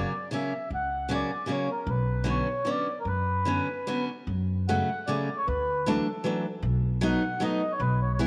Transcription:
Already playing: steel-string acoustic guitar C#3 F#3 A#3 C#4, accordion D5
0.31 steel-string acoustic guitar C#3 F#3 A#3 C#4, accordion E5
0.70 upright bass C#2
0.75 accordion F#5
1.09 steel-string acoustic guitar C#3 F#3 A#3 C#4
1.14 accordion D5
1.46 steel-string acoustic guitar C#3 F#3 A#3 C#4
1.51 accordion C#5
1.72 accordion A#4
1.87 upright bass B1, accordion B4
2.24 steel-string acoustic guitar D3 F#3 B3 C#4
2.30 accordion C#5
2.65 steel-string acoustic guitar D3 F#3 B3 C#4
2.69 accordion D5
3.00 accordion A#4
3.05 upright bass F#2, accordion B4
3.45 steel-string acoustic guitar D3 F#3 B3 C#4
3.87 steel-string acoustic guitar D3 F#3 B3 C#4
4.27 upright bass F#2
4.69 steel-string acoustic guitar C#3 F#3 A3 C#4, accordion F#5
5.07 steel-string acoustic guitar C#3 F#3 A3 C#4, accordion D5
5.37 accordion C#5
5.48 upright bass D2, accordion B4
5.86 steel-string acoustic guitar E3 F#3 A3 D4, accordion A4
6.24 steel-string acoustic guitar E3 F#3 A3 D4
6.63 upright bass B1
7.01 steel-string acoustic guitar F#3 A3 B3 D#4, accordion F#5
7.40 steel-string acoustic guitar F#3 A3 B3 D#4, accordion D#5
7.72 accordion C#5
7.80 upright bass B1, accordion B4
8.02 accordion C#5
8.13 accordion C#5
8.19 steel-string acoustic guitar E3 G#3 B3 E4, accordion B4

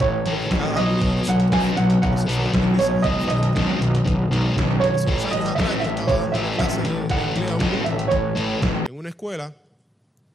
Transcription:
0.00 picked electric bass A1, distorted electric guitar A2 E3, upright piano C#5, kick, closed hi-hat
0.26 picked electric bass A1, distorted electric guitar A2 E3 A3, closed hi-hat
0.51 picked electric bass A1, distorted electric guitar A2 E3, kick, snare, closed hi-hat
0.76 picked electric bass B1, distorted electric guitar B2 F#3 B3, upright piano D#5, closed hi-hat
1.01 picked electric bass B1, distorted electric guitar B2 F#3 B3, kick, closed hi-hat
1.27 picked electric bass B1, distorted electric guitar B2 F#3, upright piano F#5, closed hi-hat
1.40 closed hi-hat
1.52 picked electric bass B1, distorted electric guitar B2 F#3 B3, upright piano G#5, kick, snare, closed hi-hat
1.77 picked electric bass B1, distorted electric guitar B2 F#3, upright piano F#5, closed hi-hat
1.90 closed hi-hat
2.02 picked electric bass B1, distorted electric guitar B2 F#3, upright piano F#5, kick, closed hi-hat
2.26 picked electric bass B1, distorted electric guitar B2 F#3 B3, closed hi-hat
2.53 picked electric bass B1, distorted electric guitar B2 F#3, kick, snare, closed hi-hat
2.79 picked electric bass B1, distorted electric guitar B2 F#3, upright piano C#5, closed hi-hat
3.02 picked electric bass B1, distorted electric guitar B2 D#3 G#3, upright piano D#5, kick, closed hi-hat
3.28 picked electric bass B1, distorted electric guitar B2 D#3, upright piano D#5, closed hi-hat
3.43 closed hi-hat
3.55 picked electric bass B1, distorted electric guitar B2 D#3 G#3, kick, snare, closed hi-hat
3.79 picked electric bass B1, distorted electric guitar B2 D#3, closed hi-hat
3.95 closed hi-hat
4.05 picked electric bass B1, distorted electric guitar B2 D#3, kick, closed hi-hat
4.30 picked electric bass B1, distorted electric guitar B2 D#3 G#3, closed hi-hat
4.56 picked electric bass B1, distorted electric guitar B2 D#3, kick, snare, closed hi-hat
4.80 distorted electric guitar B2 D#3, upright piano C#5, closed hi-hat
5.07 picked electric bass A1, distorted electric guitar A2 E3 A3, kick, closed hi-hat
5.31 picked electric bass A1, distorted electric guitar A2 E3, upright piano D#5, closed hi-hat
5.46 closed hi-hat
5.55 picked electric bass A1, distorted electric guitar A2 E3 A3, upright piano E5, kick, closed hi-hat
5.60 snare
5.80 picked electric bass A1, distorted electric guitar A2 E3, upright piano E5
5.84 closed hi-hat
5.97 closed hi-hat
6.07 picked electric bass A1, distorted electric guitar A2 E3, upright piano C#5, kick, closed hi-hat
6.32 picked electric bass A1, distorted electric guitar A2 E3 A3, upright piano E5, closed hi-hat
6.58 picked electric bass A1, distorted electric guitar A2 E3, upright piano E5, kick, snare, closed hi-hat
6.84 picked electric bass A1, distorted electric guitar A2 E3, closed hi-hat
7.09 picked electric bass A1, distorted electric guitar A2 E3 A3, upright piano F#5, kick, closed hi-hat
7.35 picked electric bass A1, distorted electric guitar A2 E3, closed hi-hat
7.48 closed hi-hat
7.59 picked electric bass A1, distorted electric guitar A2 E3 A3, kick, snare, closed hi-hat
7.84 picked electric bass A1, distorted electric guitar A2 E3, upright piano E5, closed hi-hat
7.99 closed hi-hat
8.08 picked electric bass A1, distorted electric guitar A2 E3, upright piano C#5, kick, closed hi-hat
8.35 picked electric bass A1, distorted electric guitar A2 E3 A3, closed hi-hat
8.61 picked electric bass A1, distorted electric guitar A2 E3, kick, snare, closed hi-hat

